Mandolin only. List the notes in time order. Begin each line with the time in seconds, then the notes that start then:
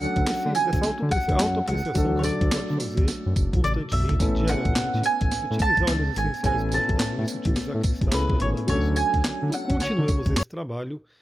0.00 F#5
0.55 G#5
1.11 F#5
1.68 F#5
2.19 C#5
2.24 D5
3.64 D5
3.93 E5
4.49 F#5
5.06 G#5
5.62 A5
6.18 G#5
6.45 G#5
6.74 A5
8.14 B4
8.42 C#5
8.69 C#5
8.96 G#5
9.54 F#5
9.81 C#5
10.38 C#5